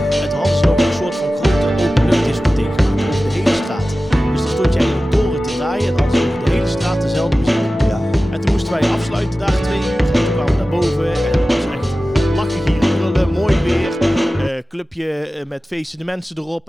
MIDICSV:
0, 0, Header, 1, 7, 480
1, 0, Start_track
1, 0, Key_signature, 2, "major"
1, 0, Tempo, 668896
1, 1043, Time_signature, 4, 2, 24, 8
1, 10399, End_track
2, 0, Start_track
2, 0, Title_t, "Soft synth lead"
2, 0, Program_c, 0, 80
2, 0, Note_on_c, 0, 74, 97
2, 2486, Note_off_c, 0, 74, 0
2, 3222, Note_on_c, 0, 71, 78
2, 3467, Note_on_c, 0, 69, 88
2, 3477, Note_off_c, 0, 71, 0
2, 3947, Note_on_c, 0, 71, 96
2, 3957, Note_off_c, 0, 69, 0
2, 4674, Note_on_c, 0, 73, 96
2, 4685, Note_off_c, 0, 71, 0
2, 4898, Note_off_c, 0, 73, 0
2, 4914, Note_on_c, 0, 73, 107
2, 5303, Note_off_c, 0, 73, 0
2, 5337, Note_on_c, 0, 78, 66
2, 5391, Note_on_c, 0, 76, 106
2, 5402, Note_off_c, 0, 78, 0
2, 5856, Note_off_c, 0, 76, 0
2, 7061, Note_on_c, 0, 71, 116
2, 7775, Note_on_c, 0, 69, 94
2, 7786, Note_off_c, 0, 71, 0
2, 8015, Note_on_c, 0, 71, 97
2, 8026, Note_off_c, 0, 69, 0
2, 8246, Note_off_c, 0, 71, 0
2, 8251, Note_on_c, 0, 71, 94
2, 8487, Note_on_c, 0, 67, 86
2, 8498, Note_off_c, 0, 71, 0
2, 8965, Note_off_c, 0, 67, 0
2, 10399, End_track
3, 0, Start_track
3, 0, Title_t, "Synth keys"
3, 0, Program_c, 1, 88
3, 0, Control_c, 1, 64, 127
3, 0, Note_on_c, 1, 58, 70
3, 0, Note_on_c, 1, 62, 63
3, 0, Note_on_c, 1, 67, 65
3, 0, Note_on_c, 1, 69, 77
3, 1005, Note_off_c, 1, 58, 0
3, 1010, Note_off_c, 1, 62, 0
3, 1017, Note_off_c, 1, 67, 0
3, 1023, Note_off_c, 1, 69, 0
3, 1027, Note_on_c, 1, 58, 82
3, 1037, Note_on_c, 1, 62, 72
3, 1052, Note_on_c, 1, 67, 75
3, 1061, Note_on_c, 1, 69, 90
3, 2924, Note_off_c, 1, 58, 0
3, 2929, Note_off_c, 1, 62, 0
3, 2937, Note_off_c, 1, 67, 0
3, 2941, Note_off_c, 1, 69, 0
3, 2946, Note_on_c, 1, 59, 73
3, 2962, Note_on_c, 1, 64, 65
3, 2971, Control_c, 1, 64, 0
3, 2974, Note_on_c, 1, 66, 65
3, 2984, Note_on_c, 1, 69, 75
3, 3089, Control_c, 1, 64, 127
3, 4605, Note_off_c, 1, 59, 0
3, 4613, Note_off_c, 1, 64, 0
3, 4619, Note_off_c, 1, 66, 0
3, 4624, Note_off_c, 1, 69, 0
3, 4627, Note_on_c, 1, 61, 59
3, 4641, Note_on_c, 1, 64, 56
3, 4649, Control_c, 1, 64, 0
3, 4651, Note_on_c, 1, 67, 57
3, 4664, Note_on_c, 1, 71, 67
3, 4762, Control_c, 1, 64, 127
3, 6526, Note_off_c, 1, 61, 0
3, 6533, Note_off_c, 1, 64, 0
3, 6538, Note_off_c, 1, 67, 0
3, 6545, Note_off_c, 1, 71, 0
3, 6796, Note_on_c, 1, 62, 78
3, 6802, Note_on_c, 1, 66, 71
3, 6810, Control_c, 1, 64, 0
3, 6818, Note_on_c, 1, 69, 69
3, 6831, Note_on_c, 1, 73, 82
3, 6944, Control_c, 1, 64, 127
3, 7976, Note_off_c, 1, 62, 0
3, 7979, Note_off_c, 1, 66, 0
3, 7987, Note_off_c, 1, 69, 0
3, 7994, Note_off_c, 1, 73, 0
3, 7998, Note_on_c, 1, 62, 45
3, 8006, Note_on_c, 1, 78, 44
3, 8008, Note_on_c, 1, 69, 45
3, 8019, Note_on_c, 1, 72, 44
3, 8062, Note_off_c, 1, 72, 0
3, 8063, Note_on_c, 1, 73, 53
3, 8708, Note_off_c, 1, 62, 0
3, 8716, Note_on_c, 1, 62, 60
3, 8724, Note_off_c, 1, 78, 0
3, 8726, Note_off_c, 1, 69, 0
3, 8727, Note_on_c, 1, 64, 58
3, 8731, Control_c, 1, 64, 0
3, 8736, Note_on_c, 1, 69, 53
3, 8751, Note_on_c, 1, 71, 65
3, 8753, Note_off_c, 1, 73, 0
3, 8865, Control_c, 1, 64, 127
3, 9896, Note_off_c, 1, 62, 0
3, 9902, Note_off_c, 1, 64, 0
3, 9906, Note_off_c, 1, 69, 0
3, 9913, Note_off_c, 1, 71, 0
3, 9921, Note_on_c, 1, 62, 56
3, 9924, Note_on_c, 1, 64, 47
3, 9927, Note_on_c, 1, 69, 47
3, 9937, Note_on_c, 1, 71, 59
3, 10399, Note_off_c, 1, 62, 0
3, 10399, Note_off_c, 1, 64, 0
3, 10399, Note_off_c, 1, 69, 0
3, 10399, Note_off_c, 1, 71, 0
3, 10399, End_track
4, 0, Start_track
4, 0, Title_t, "Clean electric guitar"
4, 0, Program_c, 2, 27
4, 0, Note_on_c, 2, 43, 63
4, 0, Note_on_c, 2, 50, 65
4, 0, Note_on_c, 2, 55, 68
4, 0, Note_on_c, 2, 58, 64
4, 0, Note_on_c, 2, 62, 71
4, 0, Note_on_c, 2, 69, 76
4, 208, Note_off_c, 2, 69, 0
4, 214, Note_off_c, 2, 62, 0
4, 216, Note_on_c, 2, 69, 57
4, 218, Note_off_c, 2, 55, 0
4, 218, Note_off_c, 2, 58, 0
4, 221, Note_off_c, 2, 43, 0
4, 221, Note_off_c, 2, 50, 0
4, 223, Note_on_c, 2, 62, 52
4, 230, Note_on_c, 2, 58, 51
4, 236, Note_on_c, 2, 55, 45
4, 545, Note_off_c, 2, 55, 0
4, 553, Note_on_c, 2, 55, 64
4, 555, Note_off_c, 2, 58, 0
4, 562, Note_off_c, 2, 62, 0
4, 564, Note_off_c, 2, 69, 0
4, 564, Note_on_c, 2, 58, 76
4, 571, Note_on_c, 2, 62, 74
4, 579, Note_on_c, 2, 69, 81
4, 1038, Note_off_c, 2, 55, 0
4, 1040, Note_on_c, 2, 43, 83
4, 1041, Note_off_c, 2, 58, 0
4, 1042, Note_on_c, 2, 50, 97
4, 1045, Note_on_c, 2, 55, 92
4, 1048, Note_off_c, 2, 62, 0
4, 1050, Note_on_c, 2, 58, 96
4, 1051, Note_on_c, 2, 62, 108
4, 1052, Note_off_c, 2, 69, 0
4, 1055, Note_on_c, 2, 69, 103
4, 1402, Note_off_c, 2, 69, 0
4, 1409, Note_off_c, 2, 62, 0
4, 1411, Note_off_c, 2, 58, 0
4, 1411, Note_on_c, 2, 69, 79
4, 1413, Note_off_c, 2, 43, 0
4, 1413, Note_off_c, 2, 55, 0
4, 1414, Note_off_c, 2, 50, 0
4, 1418, Note_on_c, 2, 62, 77
4, 1420, Note_on_c, 2, 58, 84
4, 1421, Note_on_c, 2, 55, 78
4, 1425, Note_on_c, 2, 50, 66
4, 1427, Note_on_c, 2, 43, 69
4, 1882, Note_off_c, 2, 58, 0
4, 1883, Note_off_c, 2, 69, 0
4, 1886, Note_on_c, 2, 69, 84
4, 1887, Note_off_c, 2, 55, 0
4, 1889, Note_off_c, 2, 43, 0
4, 1889, Note_off_c, 2, 62, 0
4, 1891, Note_on_c, 2, 58, 73
4, 1892, Note_on_c, 2, 62, 73
4, 1894, Note_off_c, 2, 50, 0
4, 1896, Note_on_c, 2, 55, 73
4, 1897, Note_on_c, 2, 50, 68
4, 1898, Note_on_c, 2, 43, 70
4, 2112, Note_off_c, 2, 69, 0
4, 2121, Note_on_c, 2, 69, 56
4, 2125, Note_off_c, 2, 62, 0
4, 2131, Note_off_c, 2, 58, 0
4, 2134, Note_on_c, 2, 62, 63
4, 2135, Note_off_c, 2, 50, 0
4, 2135, Note_off_c, 2, 55, 0
4, 2136, Note_off_c, 2, 43, 0
4, 2139, Note_on_c, 2, 58, 55
4, 2147, Note_on_c, 2, 55, 55
4, 2466, Note_off_c, 2, 55, 0
4, 2470, Note_off_c, 2, 58, 0
4, 2475, Note_off_c, 2, 69, 0
4, 2475, Note_on_c, 2, 55, 68
4, 2479, Note_on_c, 2, 58, 71
4, 2481, Note_off_c, 2, 62, 0
4, 2490, Note_on_c, 2, 62, 70
4, 2497, Note_on_c, 2, 69, 79
4, 2957, Note_off_c, 2, 55, 0
4, 2960, Note_off_c, 2, 58, 0
4, 2960, Note_on_c, 2, 54, 58
4, 2968, Note_off_c, 2, 62, 0
4, 2968, Note_on_c, 2, 59, 64
4, 2971, Note_on_c, 2, 66, 59
4, 2974, Note_off_c, 2, 69, 0
4, 2977, Note_on_c, 2, 69, 69
4, 3438, Note_off_c, 2, 54, 0
4, 3444, Note_off_c, 2, 59, 0
4, 3445, Note_off_c, 2, 66, 0
4, 3446, Note_on_c, 2, 54, 66
4, 3452, Note_on_c, 2, 59, 73
4, 3457, Note_off_c, 2, 69, 0
4, 3457, Note_on_c, 2, 66, 77
4, 3460, Note_on_c, 2, 69, 75
4, 3804, Note_off_c, 2, 69, 0
4, 3813, Note_on_c, 2, 69, 48
4, 3815, Note_off_c, 2, 54, 0
4, 3815, Note_off_c, 2, 66, 0
4, 3818, Note_off_c, 2, 59, 0
4, 3823, Note_on_c, 2, 66, 42
4, 3832, Note_on_c, 2, 59, 44
4, 4283, Note_off_c, 2, 69, 0
4, 4286, Note_on_c, 2, 69, 50
4, 4288, Note_off_c, 2, 66, 0
4, 4297, Note_off_c, 2, 59, 0
4, 4297, Note_on_c, 2, 66, 47
4, 4306, Note_on_c, 2, 59, 41
4, 4522, Note_off_c, 2, 69, 0
4, 4525, Note_off_c, 2, 59, 0
4, 4525, Note_off_c, 2, 66, 0
4, 4531, Note_on_c, 2, 69, 64
4, 4534, Note_on_c, 2, 59, 50
4, 4534, Note_on_c, 2, 66, 60
4, 4542, Note_on_c, 2, 54, 56
4, 4547, Note_on_c, 2, 50, 54
4, 4638, Note_off_c, 2, 50, 0
4, 4640, Note_off_c, 2, 69, 0
4, 4641, Note_off_c, 2, 59, 0
4, 4641, Note_off_c, 2, 66, 0
4, 4641, Note_on_c, 2, 45, 70
4, 4641, Note_on_c, 2, 52, 65
4, 4643, Note_off_c, 2, 54, 0
4, 4646, Note_on_c, 2, 55, 74
4, 4647, Note_on_c, 2, 61, 70
4, 4650, Note_on_c, 2, 64, 79
4, 4652, Note_on_c, 2, 69, 74
4, 5346, Note_off_c, 2, 45, 0
4, 5352, Note_off_c, 2, 52, 0
4, 5354, Note_off_c, 2, 55, 0
4, 5354, Note_on_c, 2, 45, 74
4, 5359, Note_off_c, 2, 61, 0
4, 5360, Note_off_c, 2, 64, 0
4, 5361, Note_on_c, 2, 52, 73
4, 5362, Note_on_c, 2, 55, 77
4, 5365, Note_off_c, 2, 69, 0
4, 5368, Note_on_c, 2, 61, 72
4, 5368, Note_on_c, 2, 69, 72
4, 5369, Note_on_c, 2, 64, 75
4, 5723, Note_off_c, 2, 69, 0
4, 5730, Note_off_c, 2, 45, 0
4, 5731, Note_off_c, 2, 64, 0
4, 5731, Note_on_c, 2, 69, 52
4, 5733, Note_off_c, 2, 52, 0
4, 5734, Note_off_c, 2, 55, 0
4, 5734, Note_off_c, 2, 61, 0
4, 5739, Note_on_c, 2, 64, 47
4, 5742, Note_on_c, 2, 61, 40
4, 5749, Note_on_c, 2, 55, 42
4, 6210, Note_off_c, 2, 69, 0
4, 6211, Note_off_c, 2, 64, 0
4, 6213, Note_on_c, 2, 69, 55
4, 6218, Note_off_c, 2, 61, 0
4, 6220, Note_on_c, 2, 64, 52
4, 6222, Note_off_c, 2, 55, 0
4, 6227, Note_on_c, 2, 61, 49
4, 6233, Note_on_c, 2, 55, 41
4, 6447, Note_off_c, 2, 69, 0
4, 6448, Note_off_c, 2, 64, 0
4, 6451, Note_off_c, 2, 61, 0
4, 6453, Note_off_c, 2, 55, 0
4, 6456, Note_on_c, 2, 69, 69
4, 6457, Note_on_c, 2, 64, 64
4, 6459, Note_on_c, 2, 61, 63
4, 6462, Note_on_c, 2, 55, 64
4, 6468, Note_on_c, 2, 45, 68
4, 6468, Note_on_c, 2, 52, 62
4, 6795, Note_off_c, 2, 52, 0
4, 6797, Note_on_c, 2, 54, 59
4, 6802, Note_off_c, 2, 55, 0
4, 6803, Note_off_c, 2, 64, 0
4, 6803, Note_off_c, 2, 69, 0
4, 6805, Note_off_c, 2, 61, 0
4, 6805, Note_on_c, 2, 57, 70
4, 6809, Note_off_c, 2, 45, 0
4, 6811, Note_on_c, 2, 62, 68
4, 6819, Note_on_c, 2, 66, 67
4, 7277, Note_off_c, 2, 54, 0
4, 7279, Note_off_c, 2, 57, 0
4, 7281, Note_on_c, 2, 47, 77
4, 7286, Note_on_c, 2, 54, 69
4, 7288, Note_on_c, 2, 57, 75
4, 7291, Note_off_c, 2, 66, 0
4, 7293, Note_off_c, 2, 62, 0
4, 7295, Note_on_c, 2, 62, 75
4, 7298, Note_on_c, 2, 66, 78
4, 7641, Note_off_c, 2, 66, 0
4, 7650, Note_off_c, 2, 62, 0
4, 7650, Note_on_c, 2, 66, 50
4, 7654, Note_off_c, 2, 47, 0
4, 7656, Note_off_c, 2, 54, 0
4, 7657, Note_off_c, 2, 57, 0
4, 7658, Note_on_c, 2, 62, 48
4, 7673, Note_on_c, 2, 57, 38
4, 8115, Note_off_c, 2, 66, 0
4, 8124, Note_on_c, 2, 66, 57
4, 8133, Note_off_c, 2, 62, 0
4, 8136, Note_on_c, 2, 62, 49
4, 8138, Note_off_c, 2, 57, 0
4, 8147, Note_on_c, 2, 57, 39
4, 8366, Note_off_c, 2, 57, 0
4, 8366, Note_off_c, 2, 62, 0
4, 8370, Note_off_c, 2, 66, 0
4, 8374, Note_on_c, 2, 62, 65
4, 8375, Note_on_c, 2, 57, 59
4, 8383, Note_on_c, 2, 47, 55
4, 8719, Note_on_c, 2, 55, 55
4, 8721, Note_off_c, 2, 62, 0
4, 8723, Note_off_c, 2, 57, 0
4, 8727, Note_off_c, 2, 47, 0
4, 8730, Note_on_c, 2, 62, 64
4, 8735, Note_on_c, 2, 64, 62
4, 8739, Note_on_c, 2, 71, 59
4, 9190, Note_off_c, 2, 55, 0
4, 9199, Note_on_c, 2, 55, 78
4, 9200, Note_off_c, 2, 64, 0
4, 9201, Note_off_c, 2, 62, 0
4, 9204, Note_on_c, 2, 62, 84
4, 9209, Note_on_c, 2, 64, 81
4, 9212, Note_off_c, 2, 71, 0
4, 9215, Note_on_c, 2, 71, 92
4, 9558, Note_off_c, 2, 71, 0
4, 9566, Note_off_c, 2, 64, 0
4, 9566, Note_on_c, 2, 71, 53
4, 9573, Note_off_c, 2, 55, 0
4, 9574, Note_on_c, 2, 64, 49
4, 9576, Note_off_c, 2, 62, 0
4, 9586, Note_on_c, 2, 62, 49
4, 10046, Note_off_c, 2, 71, 0
4, 10049, Note_on_c, 2, 71, 53
4, 10055, Note_off_c, 2, 64, 0
4, 10063, Note_on_c, 2, 64, 51
4, 10066, Note_off_c, 2, 62, 0
4, 10069, Note_on_c, 2, 62, 48
4, 10287, Note_off_c, 2, 71, 0
4, 10291, Note_off_c, 2, 62, 0
4, 10292, Note_off_c, 2, 64, 0
4, 10296, Note_on_c, 2, 71, 66
4, 10300, Note_on_c, 2, 62, 67
4, 10301, Note_on_c, 2, 64, 65
4, 10309, Note_on_c, 2, 55, 57
4, 10399, Note_off_c, 2, 55, 0
4, 10399, Note_off_c, 2, 62, 0
4, 10399, Note_off_c, 2, 64, 0
4, 10399, Note_off_c, 2, 71, 0
4, 10399, End_track
5, 0, Start_track
5, 0, Title_t, "Picked electric bass"
5, 0, Program_c, 3, 34
5, 0, Note_on_c, 3, 31, 97
5, 226, Note_off_c, 3, 31, 0
5, 322, Note_on_c, 3, 30, 86
5, 706, Note_off_c, 3, 30, 0
5, 1043, Note_on_c, 3, 31, 96
5, 1340, Note_off_c, 3, 31, 0
5, 1416, Note_on_c, 3, 33, 89
5, 1694, Note_off_c, 3, 33, 0
5, 1762, Note_on_c, 3, 31, 91
5, 1954, Note_off_c, 3, 31, 0
5, 2002, Note_on_c, 3, 43, 113
5, 2194, Note_off_c, 3, 43, 0
5, 2241, Note_on_c, 3, 31, 83
5, 2538, Note_off_c, 3, 31, 0
5, 2717, Note_on_c, 3, 31, 92
5, 2911, Note_off_c, 3, 31, 0
5, 2962, Note_on_c, 3, 38, 86
5, 3259, Note_off_c, 3, 38, 0
5, 3336, Note_on_c, 3, 42, 72
5, 3421, Note_off_c, 3, 42, 0
5, 3444, Note_on_c, 3, 37, 85
5, 3685, Note_off_c, 3, 37, 0
5, 3685, Note_on_c, 3, 35, 67
5, 3926, Note_off_c, 3, 35, 0
5, 3926, Note_on_c, 3, 33, 88
5, 4116, Note_off_c, 3, 33, 0
5, 4163, Note_on_c, 3, 30, 67
5, 4546, Note_off_c, 3, 30, 0
5, 4641, Note_on_c, 3, 33, 80
5, 4833, Note_off_c, 3, 33, 0
5, 4884, Note_on_c, 3, 33, 91
5, 5267, Note_off_c, 3, 33, 0
5, 5361, Note_on_c, 3, 45, 92
5, 5553, Note_off_c, 3, 45, 0
5, 5603, Note_on_c, 3, 43, 76
5, 6294, Note_off_c, 3, 43, 0
5, 6322, Note_on_c, 3, 33, 85
5, 6514, Note_off_c, 3, 33, 0
5, 6559, Note_on_c, 3, 34, 80
5, 6752, Note_off_c, 3, 34, 0
5, 6807, Note_on_c, 3, 35, 90
5, 7103, Note_off_c, 3, 35, 0
5, 7177, Note_on_c, 3, 38, 84
5, 7262, Note_off_c, 3, 38, 0
5, 7278, Note_on_c, 3, 33, 88
5, 7472, Note_off_c, 3, 33, 0
5, 7523, Note_on_c, 3, 31, 74
5, 7715, Note_off_c, 3, 31, 0
5, 7760, Note_on_c, 3, 30, 93
5, 7998, Note_off_c, 3, 30, 0
5, 7998, Note_on_c, 3, 35, 74
5, 8384, Note_off_c, 3, 35, 0
5, 8483, Note_on_c, 3, 30, 82
5, 8675, Note_off_c, 3, 30, 0
5, 8723, Note_on_c, 3, 31, 88
5, 9107, Note_off_c, 3, 31, 0
5, 9200, Note_on_c, 3, 43, 91
5, 9393, Note_off_c, 3, 43, 0
5, 9442, Note_on_c, 3, 40, 82
5, 9634, Note_off_c, 3, 40, 0
5, 9678, Note_on_c, 3, 38, 86
5, 9786, Note_off_c, 3, 38, 0
5, 9816, Note_on_c, 3, 28, 81
5, 9902, Note_off_c, 3, 28, 0
5, 10058, Note_on_c, 3, 31, 76
5, 10143, Note_off_c, 3, 31, 0
5, 10296, Note_on_c, 3, 31, 77
5, 10382, Note_off_c, 3, 31, 0
5, 10399, End_track
6, 0, Start_track
6, 0, Title_t, "Muted picked electric bass strokes"
6, 10163, Note_on_c, 9, 29, 41
6, 10235, Note_off_c, 9, 29, 0
6, 10399, End_track
7, 0, Start_track
7, 0, Title_t, "Drums"
7, 81, Note_on_c, 9, 42, 94
7, 152, Note_off_c, 9, 42, 0
7, 319, Note_on_c, 9, 42, 77
7, 390, Note_off_c, 9, 42, 0
7, 456, Note_on_c, 9, 36, 104
7, 528, Note_off_c, 9, 36, 0
7, 561, Note_on_c, 9, 54, 92
7, 562, Note_on_c, 9, 38, 118
7, 564, Note_on_c, 9, 42, 91
7, 632, Note_off_c, 9, 54, 0
7, 634, Note_off_c, 9, 38, 0
7, 636, Note_off_c, 9, 42, 0
7, 801, Note_on_c, 9, 42, 68
7, 873, Note_off_c, 9, 42, 0
7, 1035, Note_on_c, 9, 42, 113
7, 1040, Note_on_c, 9, 36, 111
7, 1107, Note_off_c, 9, 42, 0
7, 1112, Note_off_c, 9, 36, 0
7, 1279, Note_on_c, 9, 42, 70
7, 1351, Note_off_c, 9, 42, 0
7, 1413, Note_on_c, 9, 36, 98
7, 1485, Note_off_c, 9, 36, 0
7, 1519, Note_on_c, 9, 42, 87
7, 1519, Note_on_c, 9, 54, 90
7, 1520, Note_on_c, 9, 38, 122
7, 1591, Note_off_c, 9, 42, 0
7, 1591, Note_off_c, 9, 54, 0
7, 1592, Note_off_c, 9, 38, 0
7, 1752, Note_on_c, 9, 42, 68
7, 1760, Note_on_c, 9, 36, 97
7, 1824, Note_off_c, 9, 42, 0
7, 1832, Note_off_c, 9, 36, 0
7, 2001, Note_on_c, 9, 36, 99
7, 2006, Note_on_c, 9, 42, 101
7, 2072, Note_off_c, 9, 36, 0
7, 2078, Note_off_c, 9, 42, 0
7, 2130, Note_on_c, 9, 38, 35
7, 2202, Note_off_c, 9, 38, 0
7, 2238, Note_on_c, 9, 42, 74
7, 2310, Note_off_c, 9, 42, 0
7, 2368, Note_on_c, 9, 42, 58
7, 2439, Note_off_c, 9, 42, 0
7, 2480, Note_on_c, 9, 54, 86
7, 2484, Note_on_c, 9, 38, 109
7, 2486, Note_on_c, 9, 42, 102
7, 2552, Note_off_c, 9, 54, 0
7, 2556, Note_off_c, 9, 38, 0
7, 2558, Note_off_c, 9, 42, 0
7, 2723, Note_on_c, 9, 46, 50
7, 2795, Note_off_c, 9, 46, 0
7, 2958, Note_on_c, 9, 42, 97
7, 2962, Note_on_c, 9, 36, 98
7, 3030, Note_off_c, 9, 42, 0
7, 3033, Note_off_c, 9, 36, 0
7, 3202, Note_on_c, 9, 42, 69
7, 3273, Note_off_c, 9, 42, 0
7, 3334, Note_on_c, 9, 36, 83
7, 3405, Note_off_c, 9, 36, 0
7, 3442, Note_on_c, 9, 42, 70
7, 3443, Note_on_c, 9, 38, 100
7, 3514, Note_off_c, 9, 38, 0
7, 3514, Note_off_c, 9, 42, 0
7, 3680, Note_on_c, 9, 42, 61
7, 3682, Note_on_c, 9, 36, 81
7, 3752, Note_off_c, 9, 42, 0
7, 3754, Note_off_c, 9, 36, 0
7, 3928, Note_on_c, 9, 42, 78
7, 3999, Note_off_c, 9, 42, 0
7, 4159, Note_on_c, 9, 42, 64
7, 4231, Note_off_c, 9, 42, 0
7, 4294, Note_on_c, 9, 36, 98
7, 4366, Note_off_c, 9, 36, 0
7, 4403, Note_on_c, 9, 38, 91
7, 4405, Note_on_c, 9, 42, 82
7, 4475, Note_off_c, 9, 38, 0
7, 4477, Note_off_c, 9, 42, 0
7, 4640, Note_on_c, 9, 36, 95
7, 4641, Note_on_c, 9, 42, 59
7, 4712, Note_off_c, 9, 36, 0
7, 4713, Note_off_c, 9, 42, 0
7, 4880, Note_on_c, 9, 42, 92
7, 4952, Note_off_c, 9, 42, 0
7, 5125, Note_on_c, 9, 42, 70
7, 5197, Note_off_c, 9, 42, 0
7, 5253, Note_on_c, 9, 36, 83
7, 5325, Note_off_c, 9, 36, 0
7, 5361, Note_on_c, 9, 42, 70
7, 5362, Note_on_c, 9, 38, 103
7, 5433, Note_off_c, 9, 42, 0
7, 5434, Note_off_c, 9, 38, 0
7, 5592, Note_on_c, 9, 42, 61
7, 5600, Note_on_c, 9, 36, 83
7, 5664, Note_off_c, 9, 42, 0
7, 5672, Note_off_c, 9, 36, 0
7, 5840, Note_on_c, 9, 36, 87
7, 5841, Note_on_c, 9, 42, 83
7, 5912, Note_off_c, 9, 36, 0
7, 5913, Note_off_c, 9, 42, 0
7, 6078, Note_on_c, 9, 42, 68
7, 6081, Note_on_c, 9, 36, 87
7, 6150, Note_off_c, 9, 42, 0
7, 6152, Note_off_c, 9, 36, 0
7, 6205, Note_on_c, 9, 42, 53
7, 6277, Note_off_c, 9, 42, 0
7, 6330, Note_on_c, 9, 38, 92
7, 6332, Note_on_c, 9, 42, 89
7, 6401, Note_off_c, 9, 38, 0
7, 6404, Note_off_c, 9, 42, 0
7, 6568, Note_on_c, 9, 42, 54
7, 6640, Note_off_c, 9, 42, 0
7, 6803, Note_on_c, 9, 36, 98
7, 6803, Note_on_c, 9, 42, 95
7, 6875, Note_off_c, 9, 36, 0
7, 6875, Note_off_c, 9, 42, 0
7, 6940, Note_on_c, 9, 42, 45
7, 7012, Note_off_c, 9, 42, 0
7, 7044, Note_on_c, 9, 42, 70
7, 7116, Note_off_c, 9, 42, 0
7, 7174, Note_on_c, 9, 36, 86
7, 7246, Note_off_c, 9, 36, 0
7, 7280, Note_on_c, 9, 42, 71
7, 7281, Note_on_c, 9, 38, 111
7, 7352, Note_off_c, 9, 38, 0
7, 7352, Note_off_c, 9, 42, 0
7, 7517, Note_on_c, 9, 42, 61
7, 7521, Note_on_c, 9, 36, 83
7, 7588, Note_off_c, 9, 42, 0
7, 7593, Note_off_c, 9, 36, 0
7, 7762, Note_on_c, 9, 42, 90
7, 7834, Note_off_c, 9, 42, 0
7, 7999, Note_on_c, 9, 42, 62
7, 8071, Note_off_c, 9, 42, 0
7, 8137, Note_on_c, 9, 36, 91
7, 8209, Note_off_c, 9, 36, 0
7, 8246, Note_on_c, 9, 38, 93
7, 8248, Note_on_c, 9, 42, 86
7, 8318, Note_off_c, 9, 38, 0
7, 8320, Note_off_c, 9, 42, 0
7, 8489, Note_on_c, 9, 42, 58
7, 8561, Note_off_c, 9, 42, 0
7, 8724, Note_on_c, 9, 36, 98
7, 8726, Note_on_c, 9, 42, 99
7, 8795, Note_off_c, 9, 36, 0
7, 8798, Note_off_c, 9, 42, 0
7, 8862, Note_on_c, 9, 42, 47
7, 8933, Note_off_c, 9, 42, 0
7, 8966, Note_on_c, 9, 42, 65
7, 9037, Note_off_c, 9, 42, 0
7, 9094, Note_on_c, 9, 36, 81
7, 9166, Note_off_c, 9, 36, 0
7, 9198, Note_on_c, 9, 42, 72
7, 9199, Note_on_c, 9, 38, 101
7, 9270, Note_off_c, 9, 42, 0
7, 9271, Note_off_c, 9, 38, 0
7, 9434, Note_on_c, 9, 42, 60
7, 9439, Note_on_c, 9, 36, 87
7, 9506, Note_off_c, 9, 42, 0
7, 9511, Note_off_c, 9, 36, 0
7, 9678, Note_on_c, 9, 36, 87
7, 9683, Note_on_c, 9, 38, 49
7, 9750, Note_off_c, 9, 36, 0
7, 9755, Note_off_c, 9, 38, 0
7, 9815, Note_on_c, 9, 38, 49
7, 9887, Note_off_c, 9, 38, 0
7, 10053, Note_on_c, 9, 38, 62
7, 10125, Note_off_c, 9, 38, 0
7, 10160, Note_on_c, 9, 38, 72
7, 10231, Note_off_c, 9, 38, 0
7, 10399, End_track
0, 0, End_of_file